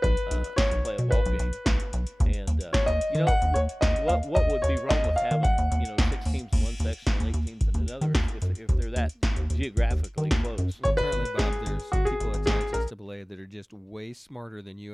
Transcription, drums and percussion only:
0.04 kick, closed hi-hat
0.17 closed hi-hat
0.31 closed hi-hat
0.44 closed hi-hat
0.58 kick, snare, closed hi-hat
0.71 closed hi-hat
0.85 closed hi-hat
0.98 closed hi-hat
1.12 kick, closed hi-hat
1.25 closed hi-hat
1.39 closed hi-hat
1.53 closed hi-hat
1.66 kick, snare, closed hi-hat
1.80 closed hi-hat
1.93 closed hi-hat
2.07 closed hi-hat
2.20 kick, closed hi-hat
2.33 closed hi-hat
2.47 closed hi-hat
2.61 closed hi-hat
2.74 kick, snare, closed hi-hat
2.88 closed hi-hat
3.01 closed hi-hat
3.15 closed hi-hat
3.28 kick, closed hi-hat
3.42 closed hi-hat
3.56 closed hi-hat
3.69 closed hi-hat
3.82 kick, snare, closed hi-hat
3.96 closed hi-hat
4.09 closed hi-hat
4.23 closed hi-hat
4.36 kick, closed hi-hat
4.50 closed hi-hat
4.64 closed hi-hat
4.77 closed hi-hat
4.90 kick, snare, closed hi-hat
5.04 closed hi-hat
5.18 closed hi-hat
5.31 closed hi-hat
5.45 kick, closed hi-hat
5.58 closed hi-hat
5.72 closed hi-hat
5.85 closed hi-hat
5.98 kick, snare, closed hi-hat
6.12 closed hi-hat
6.25 open hi-hat
6.39 closed hi-hat
6.53 kick, closed hi-hat, crash
6.66 closed hi-hat
6.80 closed hi-hat
6.93 closed hi-hat
7.07 kick, snare, closed hi-hat
7.20 closed hi-hat
7.34 closed hi-hat
7.47 closed hi-hat
7.61 kick, closed hi-hat
7.74 closed hi-hat
7.88 closed hi-hat
8.02 closed hi-hat
8.15 kick, snare, closed hi-hat
8.28 closed hi-hat
8.42 closed hi-hat
8.55 closed hi-hat
8.69 kick, closed hi-hat
8.82 closed hi-hat
8.96 closed hi-hat
9.09 closed hi-hat
9.23 kick, snare, closed hi-hat
9.36 closed hi-hat
9.50 closed hi-hat
9.63 closed hi-hat
9.77 kick, closed hi-hat
9.90 closed hi-hat
10.04 closed hi-hat
10.18 closed hi-hat
10.31 kick, snare, closed hi-hat
10.45 closed hi-hat
10.58 closed hi-hat
10.71 closed hi-hat
10.85 kick, closed hi-hat
10.98 closed hi-hat
11.12 closed hi-hat
11.25 closed hi-hat
11.39 kick, snare, closed hi-hat
11.52 closed hi-hat
11.66 closed hi-hat
11.79 closed hi-hat
11.93 kick, closed hi-hat
12.07 closed hi-hat
12.20 closed hi-hat
12.34 closed hi-hat
12.47 kick, snare, closed hi-hat
12.61 closed hi-hat
12.74 closed hi-hat
12.88 closed hi-hat

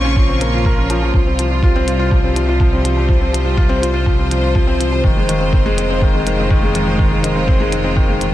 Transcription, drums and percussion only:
0.16 kick
0.41 closed hi-hat
0.65 kick
0.90 closed hi-hat
1.14 kick
1.39 closed hi-hat
1.63 kick
1.88 closed hi-hat
2.11 kick
2.36 closed hi-hat
2.60 kick
2.85 closed hi-hat
3.09 kick
3.34 closed hi-hat
3.58 kick
3.83 closed hi-hat
4.06 kick
4.31 closed hi-hat
4.55 kick
4.81 closed hi-hat
5.04 kick
5.29 closed hi-hat
5.53 kick
5.78 closed hi-hat
6.02 kick
6.27 closed hi-hat
6.50 kick
6.75 closed hi-hat
6.99 kick
7.24 closed hi-hat
7.48 kick
7.72 closed hi-hat
7.97 kick
8.21 closed hi-hat

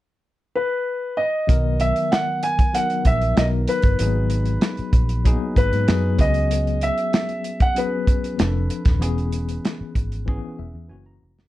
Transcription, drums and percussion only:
1.49 kick, closed hi-hat
1.80 closed hi-hat
1.96 closed hi-hat
2.12 snare, closed hi-hat
2.43 closed hi-hat
2.59 kick, closed hi-hat
2.75 closed hi-hat
2.90 closed hi-hat
3.05 kick, closed hi-hat
3.22 closed hi-hat
3.37 snare, closed hi-hat
3.68 closed hi-hat
3.82 kick, closed hi-hat
3.99 closed hi-hat
4.30 closed hi-hat
4.45 closed hi-hat
4.61 snare, closed hi-hat
4.77 closed hi-hat
4.93 kick, closed hi-hat
5.09 closed hi-hat
5.25 kick, closed hi-hat
5.56 kick, closed hi-hat
5.73 closed hi-hat
5.88 snare, closed hi-hat
6.19 kick, closed hi-hat
6.34 closed hi-hat
6.51 closed hi-hat
6.67 closed hi-hat
6.81 closed hi-hat
6.98 closed hi-hat
7.13 snare, closed hi-hat
7.29 closed hi-hat
7.44 closed hi-hat
7.60 kick, closed hi-hat
7.76 closed hi-hat
8.07 kick, closed hi-hat
8.24 closed hi-hat
8.39 snare, closed hi-hat
8.70 closed hi-hat
8.85 kick, snare, closed hi-hat
9.02 closed hi-hat
9.18 closed hi-hat
9.32 closed hi-hat
9.49 closed hi-hat
9.65 snare, closed hi-hat
9.95 kick, closed hi-hat
10.12 closed hi-hat
10.28 kick
11.39 snare

